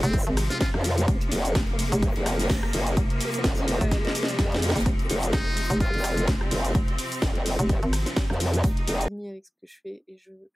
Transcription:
Already playing: C3 F3 C4
0.03 F1 C4, closed hi-hat, shaker
0.13 D#1, kick, closed hi-hat, ride, shaker
0.27 G#1, closed hi-hat
0.37 cross-stick, closed hi-hat, open hi-hat, ride, shaker
0.50 F4, snare, closed hi-hat, shaker
0.61 F4, kick, snare, closed hi-hat, ride, shaker
0.74 F2, cross-stick, closed hi-hat
0.84 closed hi-hat, open hi-hat, ride, shaker
0.98 closed hi-hat, shaker
1.08 F1 A#3, kick, closed hi-hat, ride, shaker
1.21 closed hi-hat
1.32 F1, closed hi-hat, open hi-hat, ride, shaker
1.45 closed hi-hat, shaker
1.55 F1, kick, snare, closed hi-hat, ride, shaker
1.69 closed hi-hat
1.79 closed hi-hat, open hi-hat, ride, shaker
1.92 F1, closed hi-hat, shaker
2.02 D#1, kick, closed hi-hat, ride, shaker
2.16 F1, snare, closed hi-hat
2.26 cross-stick, snare, closed hi-hat, open hi-hat, ride, shaker
2.39 snare, closed hi-hat, shaker
2.50 F1, kick, snare, closed hi-hat, ride, shaker
2.63 cross-stick, closed hi-hat
2.73 F#1, open hi-hat, ride, shaker
2.87 closed hi-hat, shaker
2.97 F1, kick, closed hi-hat, ride, shaker
3.10 closed hi-hat
3.21 closed hi-hat, open hi-hat, ride, shaker
3.34 closed hi-hat, shaker
3.44 F1, kick, snare, closed hi-hat, ride, shaker
3.57 closed hi-hat
3.68 closed hi-hat, open hi-hat, ride, shaker
3.81 F1, kick, closed hi-hat, shaker
3.91 kick, snare, closed hi-hat, ride, shaker
4.05 snare, closed hi-hat
4.15 closed hi-hat, open hi-hat, ride, shaker
4.23 snare
4.28 closed hi-hat, shaker
4.39 F2, kick, snare, closed hi-hat, ride, shaker
4.52 snare, closed hi-hat
4.62 snare, closed hi-hat, open hi-hat, ride, shaker
4.68 snare, closed hi-hat
4.75 F#1, snare, closed hi-hat, shaker
4.81 snare, closed hi-hat
4.85 F1 C4, kick, closed hi-hat, ride, shaker
4.99 closed hi-hat
5.10 F1, closed hi-hat, open hi-hat, ride, shaker
5.23 closed hi-hat, shaker
5.32 F1 D#4, kick, snare, closed hi-hat, ride, shaker
5.57 closed hi-hat, open hi-hat, ride, shaker
5.70 F1, closed hi-hat, shaker
5.80 D#1 F4, kick, closed hi-hat, ride, shaker
5.93 F1, snare, closed hi-hat
6.04 cross-stick, closed hi-hat, open hi-hat, ride, shaker
6.17 closed hi-hat, shaker
6.28 F1, kick, snare, closed hi-hat, ride, shaker
6.41 cross-stick, closed hi-hat
6.51 F#1, open hi-hat, ride, shaker
6.65 closed hi-hat, shaker
6.74 F1, kick, closed hi-hat, ride, shaker
6.88 closed hi-hat
6.98 closed hi-hat, open hi-hat, ride, shaker
7.12 closed hi-hat, shaker
7.22 F1, kick, snare, closed hi-hat, ride, shaker
7.35 closed hi-hat
7.45 closed hi-hat, open hi-hat, ride, shaker
7.59 F1, closed hi-hat, shaker
7.69 D#1, kick, closed hi-hat, ride, shaker
7.83 G#1, closed hi-hat
7.93 cross-stick, closed hi-hat, open hi-hat, ride, shaker
8.06 snare, closed hi-hat, shaker
8.16 kick, snare, closed hi-hat, ride, shaker
8.30 F2, cross-stick, closed hi-hat
8.40 closed hi-hat, open hi-hat, ride, shaker
8.53 closed hi-hat, shaker
8.63 F1 D#4, kick, closed hi-hat, ride, shaker
8.77 closed hi-hat
8.88 F1, closed hi-hat, open hi-hat, ride, shaker
9.01 closed hi-hat, shaker

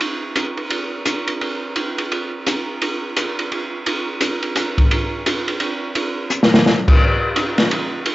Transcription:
0.01 ride
0.35 hi-hat pedal, ride
0.57 ride
0.70 ride
1.05 hi-hat pedal, ride
1.27 ride
1.41 ride
1.76 ride
1.98 ride
2.12 ride
2.46 hi-hat pedal, ride
2.82 ride
3.16 hi-hat pedal, ride
3.38 ride
3.51 ride
3.86 ride
4.21 hi-hat pedal, ride
4.42 ride
4.56 hi-hat pedal, ride
4.78 kick, ride
4.91 ride
5.26 hi-hat pedal, ride
5.48 ride
5.60 ride
5.95 ride
6.30 hi-hat pedal
6.43 snare
6.54 snare
6.66 snare
6.88 kick, crash
7.36 hi-hat pedal, ride
7.58 snare, ride
7.71 ride
8.06 ride

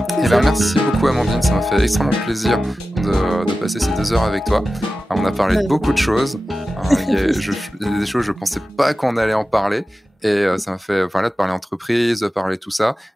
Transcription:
0.08 F3 A3 D#4 G#4, closed hi-hat
0.25 F2 F3, muted clean electric guitar stroke, closed hi-hat
0.42 A3 D#4 G#4, kick, snare, closed hi-hat
0.59 F2 G#3 D#4 G#4, muted clean electric guitar stroke, closed hi-hat
0.76 A3 D#4 G#4, snare
0.93 F1 F3 A3, closed hi-hat
1.10 D#1 D#4 G#4, muted clean electric guitar stroke, open hi-hat
1.27 E1 F3 A3 D#4 G#4, snare, closed hi-hat
1.43 F1 F3 A3 D#4 G#4, kick, closed hi-hat
1.61 D#4 G#4, closed hi-hat
1.77 A3 D#4 G#4, muted clean electric guitar stroke, kick, closed hi-hat
1.94 G#1 G#3, muted clean electric guitar stroke, closed hi-hat
2.11 F3 A3 D#4 G#4, snare, closed hi-hat
2.28 muted clean electric guitar stroke, muted slap bass stroke, closed hi-hat
2.44 C2 A3 D#4 G#4, closed hi-hat
2.61 D#4 G#4, muted clean electric guitar stroke, closed hi-hat
2.78 F3, muted slap bass stroke, muted clean electric guitar stroke, closed hi-hat
2.96 F1 F3, muted clean electric guitar stroke
3.11 A3 D#4 G#4, muted clean electric guitar stroke, kick, closed hi-hat
3.15 D#4 G#4
3.28 G#3 D#4 G#4, muted clean electric guitar stroke, closed hi-hat
3.45 D#4 G#4, snare, closed hi-hat
3.62 F3 A3, muted clean electric guitar stroke, closed hi-hat
3.79 F2 A3 D#4 G#4, muted clean electric guitar stroke, kick, open hi-hat
3.83 G#4
3.98 E1 F3, muted clean electric guitar stroke, snare, closed hi-hat
4.13 F1 F3 A3 D#4 G#4, kick, closed hi-hat
4.30 D#4 G#4, closed hi-hat
4.47 A3 D#4 G#4, muted clean electric guitar stroke, kick, closed hi-hat
4.65 F1 G#3, muted clean electric guitar stroke, closed hi-hat
4.81 F3 A3 D#4 G#4, snare, closed hi-hat
4.99 muted slap bass stroke, muted clean electric guitar stroke, closed hi-hat
5.14 C2 A3 D#4 G#4, closed hi-hat
5.18 D#4 G#4
5.31 D#4 G#4, muted clean electric guitar stroke, closed hi-hat
5.47 F3, muted clean electric guitar stroke, kick, closed hi-hat
5.66 F3, muted clean electric guitar stroke, closed hi-hat
5.81 F2 A3 D#4 G#4, muted clean electric guitar stroke, kick, snare, closed hi-hat
5.98 G#3 D#4 G#4, muted clean electric guitar stroke, kick, closed hi-hat
6.15 D#4 G#4, muted clean electric guitar stroke, snare, closed hi-hat
6.32 F3 A3, muted clean electric guitar stroke
6.48 D#2 A3 D#4 G#4, muted clean electric guitar stroke, open hi-hat
6.66 E1 F3 A3 D#4 G#4, closed hi-hat
6.83 F1 F3 A3 D#4 G#4, kick, closed hi-hat
6.99 D#4 G#4, closed hi-hat
7.16 A3 D#4 G#4, muted clean electric guitar stroke, kick, closed hi-hat
7.34 G#1 G#3, muted clean electric guitar stroke, closed hi-hat
7.50 F3 A3 D#4 G#4, snare, closed hi-hat
7.68 muted clean electric guitar stroke, muted slap bass stroke, closed hi-hat
7.83 C2 A3 D#4 G#4, closed hi-hat
8.01 D#4 G#4, muted clean electric guitar stroke, closed hi-hat
8.18 F1 F3, muted clean electric guitar stroke, closed hi-hat
8.35 F3, muted clean electric guitar stroke, closed hi-hat
8.51 F2 A3 D#4 G#4, muted clean electric guitar stroke, kick, snare, closed hi-hat
8.67 G#3 D#4 G#4, muted clean electric guitar stroke, closed hi-hat
8.84 D#4 G#4, snare, closed hi-hat
9.02 F3 A3, muted clean electric guitar stroke, closed hi-hat
9.19 G#1 A3 D#4 G#4, muted clean electric guitar stroke, kick, open hi-hat
9.36 E1 F3, muted clean electric guitar stroke, snare, closed hi-hat
9.52 F1 F3 A3 D#4 G#4, kick, closed hi-hat
9.70 D#4 G#4, closed hi-hat
9.87 A3 D#4 G#4, muted clean electric guitar stroke, kick, closed hi-hat
10.04 F1 G#3, muted clean electric guitar stroke, closed hi-hat
10.20 F3 A3 D#4 G#4, snare, closed hi-hat
10.38 muted clean electric guitar stroke, muted slap bass stroke, closed hi-hat
10.54 C2 A3 D#4 G#4, closed hi-hat
10.73 closed hi-hat
10.89 F3, muted clean electric guitar stroke, kick, closed hi-hat
11.05 F3, muted clean electric guitar stroke, closed hi-hat
11.21 A1 A3 D#4 G#4, kick, snare, closed hi-hat
11.38 G#3 D#4 G#4, muted clean electric guitar stroke, kick, closed hi-hat
11.55 D#4 G#4, muted clean electric guitar stroke, snare, closed hi-hat
11.72 G#1 F3 A3, muted clean electric guitar stroke, closed hi-hat
11.88 A1 A3 D#4 G#4, muted clean electric guitar stroke, open hi-hat
12.05 E1 F3 A3 D#4 G#4, closed hi-hat

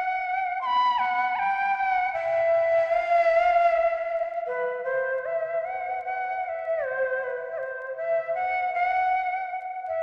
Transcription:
Already playing: F#5
0.61 C6
0.66 B5
0.99 F#5
1.36 G5 B5
1.75 F#5
2.13 E5
2.94 F5
3.16 E5
3.39 F5
3.61 E5
4.47 B4
4.84 C5
5.25 E5
5.64 F#5
6.04 F#5
6.44 F#5
6.49 E5
6.84 C5
7.24 B4
7.51 E5
7.58 C5
7.97 E5
8.35 F#5
8.74 F#5
9.88 E5

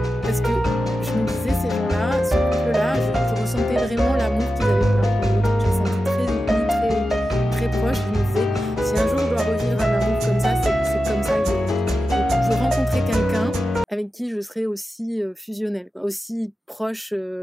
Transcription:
Already playing: B1 B2 B3 D#4 G#4 B4
0.03 snare
0.22 B1 B3 D#4 G#4, snare
0.44 A#4, kick, snare
0.64 A#1 A#2 G#3 C4 D4, kick, cross-stick, snare
0.85 snare
1.06 G#3 C4 D4, snare
1.27 F2, kick, cross-stick, snare
1.48 F2 F3, kick, snare
1.69 G#3 C4 D4, snare
1.90 F2, cross-stick, snare
2.10 C5, kick, snare
2.31 D#2 D#3 C4 F4 G4 D5, kick, snare
2.52 cross-stick, snare
2.73 D#5, snare
2.93 A#1 C4 F4 G4, kick, snare
3.14 A#1 A#2 F5, kick, cross-stick, snare
3.35 snare
3.56 D2 C4 F4 G4, snare
3.76 D#5, kick, snare
3.97 C#2 C#3 B3 F4 A#4 C#5, kick, cross-stick, snare
4.18 snare
4.39 B3 F4, snare
4.60 G#1 B4, kick, cross-stick, snare
4.81 G#1 G#2, kick, snare
5.02 B3 F4 A#4, snare
5.22 G#1, cross-stick, snare
5.43 A#3 D#4 G#4 A#4, kick, snare
5.64 F#2 F#3, kick, snare
5.85 cross-stick, snare
6.06 C#5, snare
6.26 C#2 A#3 D#4 G#4, kick, snare
6.47 C#2 C#3 D#5, kick, cross-stick, snare
6.68 F5, snare
6.89 C#2 A#3 D#4 G#4, snare
7.09 D#5, kick, snare
7.30 B1 B2 A3 D#4 G4, kick, cross-stick, snare
7.51 snare
7.71 A3 D#4 G4, snare
7.93 G2, kick, cross-stick, snare
8.13 G2 B2, kick, snare
8.35 A3 D#4 G4, snare
8.55 D2, cross-stick, snare
8.76 B3 D#4 G#4 B4, kick, snare
8.96 E2 E3 C#5, kick, snare, shaker
9.17 cross-stick, snare, shaker
9.38 B3 D#4 G#4 D#5, snare, shaker
9.59 B1, kick, snare, shaker
9.79 B1 B2 E5, kick, cross-stick, snare, shaker
10.00 B3 G#4, snare, shaker
10.21 B1, snare, shaker
10.42 B3 E4 F#4 F#5, kick, snare, shaker
10.63 C#2 C#3 E5, kick, cross-stick, snare, shaker
10.84 snare, shaker
11.05 B3 E4 F#4, snare, shaker
11.25 E2 C#5, kick, cross-stick, snare, shaker
11.46 F#2 F#3 A#3 E4 G#4, kick, snare, shaker
11.67 A#3 E4 G#4, snare, shaker
11.87 C#2, cross-stick, snare, shaker
12.09 D#3 A#3 C#4 F#5, kick, snare, shaker
12.29 B1 B2 F5, kick, snare, shaker
12.50 cross-stick, snare, shaker
12.64 F5
12.71 D#5, snare, shaker
12.92 F#2 D#3 C#4, kick, snare, shaker
13.12 F#2 B4, kick, cross-stick, snare, shaker
13.33 snare, shaker
13.53 F#2 D#3 A#3 C#4, snare, shaker
13.75 A#4, kick, snare, shaker

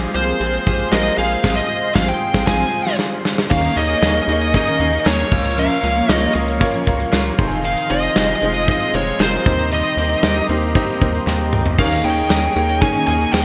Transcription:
Already playing: F3 G#3 C4 F4 G4 G#4 C5 F5 C6
0.02 closed hi-hat
0.14 C2 F3 G#3 A#3 C4 F4 G#4 A#4 C5, closed hi-hat
0.28 closed hi-hat
0.40 A#1 G#3 C4 F4 G#4, closed hi-hat
0.54 closed hi-hat
0.66 A#1 G#3 C4 F4 G4 G#4, kick, closed hi-hat
0.80 closed hi-hat
0.91 A#1 G#3 A#3 C4 F4 A#4 D#5, snare, clap, tambourine
1.05 closed hi-hat
1.17 A#1 G#3 C4 F4 G#4 F5, open hi-hat
1.31 closed hi-hat
1.43 A#1 F3 G#3 C4 F4 G#4, kick, snare, crash
1.56 D#5
1.95 A#1 F3 G#3 C4 F4 G#4 F5, kick, snare
2.08 G5
2.33 A#1 F3 G#3 C4 F4 G#4, kick, snare
2.46 A#1 F3 G#3 C4 F4 G#4 G#5, kick, snare, crash
2.87 snare
2.99 snare
3.25 snare
3.38 snare
3.50 D#2 D#3 A#3 C#4 D#4 G#4 A#4 D#5 F5 G#5 C#6, kick, crash
3.65 closed hi-hat
3.76 D#2 A#3 C#4 D#4 G#4 C#5 D#5, closed hi-hat
3.89 A#3 G#4 C#5, closed hi-hat
4.01 D#2 D#3 A#3 C#4 D#4 G#4 A#4, snare, clap, tambourine
4.15 closed hi-hat
4.28 D#2 A#3 C#4 D#4 G#4 A#4, closed hi-hat
4.41 closed hi-hat
4.53 D#3 A#3 C#4 D#4 G#4 A#4 D#5, kick, closed hi-hat
4.67 D#3 C#4 A#4, closed hi-hat
4.80 D#2 D#3 A#3 C#4 D#4 G#4 A#4, closed hi-hat
4.93 closed hi-hat
5.06 D#2 A#3 C#4 D#4 G#4 A#4 C#5, snare, clap, tambourine
5.19 closed hi-hat
5.31 C#2 A#2 F3 A#3 C#4 F4 A#4 C#5 F5, kick, crash
5.44 closed hi-hat
5.57 F3 C#4 A#4 F5, closed hi-hat
5.71 closed hi-hat
5.83 C#2 A#3 C#4 F4 A#4 C#5, closed hi-hat
5.96 A#3 F4 C#5, closed hi-hat
6.09 C#2 A#2 F3 A#3 C#4 F4 A#4 D#5, snare, clap, tambourine
6.23 closed hi-hat
6.35 C#2 A#3 C#4 F4 A#4 D#5, closed hi-hat
6.48 closed hi-hat
6.60 A#2 F3 A#3 C#4 F4 A#4 C#5, kick, closed hi-hat
6.74 F3 C#4 A#4, closed hi-hat
6.86 C#2 G#3 A#3 C#4 F4 G#4 A#4 C#5, kick, closed hi-hat
7.00 closed hi-hat
7.12 C#2 A#3 C#4 F4 A#4 C#5 F5, snare, clap, tambourine
7.26 closed hi-hat
7.38 F1 D#3 F3 C4 D#4 F4 G#4 C5 D#5 F5 C6, kick, open hi-hat
7.47 G#5
7.52 closed hi-hat
7.64 D#3 F5, closed hi-hat
7.78 closed hi-hat
7.89 F1 C4 D#4 F4 G#4 C5 D#5, closed hi-hat
8.03 closed hi-hat
8.16 F1 F3 C4 D#4 F4 G#4 C5, snare, clap, tambourine
8.29 closed hi-hat
8.42 F1 G#3 C4 D#4 F4 G#4 D#5, closed hi-hat
8.55 closed hi-hat
8.68 F3 C4 D#4 F4 G#4 D#5, kick, closed hi-hat
8.81 closed hi-hat
8.94 F1 G#3 C4 D#4 F4 G#4 C5 C#5, closed hi-hat
9.07 closed hi-hat
9.19 F1 C4 D#4 F4 G#4 A#4 C5, snare, clap, tambourine
9.33 closed hi-hat
9.45 D#2 C3 D#3 G3 C4 D#4 G4 A#4 C5 A#5, kick, open hi-hat
9.59 closed hi-hat
9.72 D#3 D#5, closed hi-hat
9.85 closed hi-hat
9.97 D#2 C4 D#4 G4 A#4 C5, closed hi-hat
10.11 closed hi-hat
10.23 D#2 C3 G3 C4 D#4 G4 A#4 D#5, snare, clap, tambourine
10.36 closed hi-hat
10.49 D#2 A#3 C4 D#4 G4 A#4 D#5, closed hi-hat
10.62 closed hi-hat
10.73 C3 G3 C4 D#4 G4 A#4 D#5, kick, closed hi-hat
10.80 C4
10.88 closed hi-hat
11.01 D#2 A#3 C4 D#4 G4 A#4 C5, kick, closed hi-hat
11.14 closed hi-hat
11.27 D#2 G4 D#5 C6, snare, clap
11.40 A#5
11.53 C#2 C4 A#4 G5, mid tom
11.65 G4 D#5, floor tom
11.78 D#2 D#3 A#3 C#4 D#4 G#4 A#4 C#5 F5 A#5 C#6, kick, crash
11.92 closed hi-hat
12.04 D#2 C#4 D#4 G#4 A#4 C#5 G5, closed hi-hat
12.17 A#3 G#4 C#5, closed hi-hat
12.29 D#2 D#3 A#3 C#4 D#4 G#4 A#4 D#5, snare, clap, tambourine
12.44 closed hi-hat
12.55 D#2 A#3 C#4 D#4 G#4 A#4 C#5, closed hi-hat
12.69 closed hi-hat
12.81 D#3 A#3 C#4 D#4 G#4 A#4 C#5 G#5, kick, closed hi-hat
12.95 D#3 C#4 A#4, closed hi-hat
13.07 D#2 D#3 A#3 C#4 D#4 G#4 A#4 D#5 G#5, closed hi-hat
13.21 closed hi-hat
13.33 D#2 C#4 D#4 G#4 A#4 C#5 G5, snare, clap, tambourine

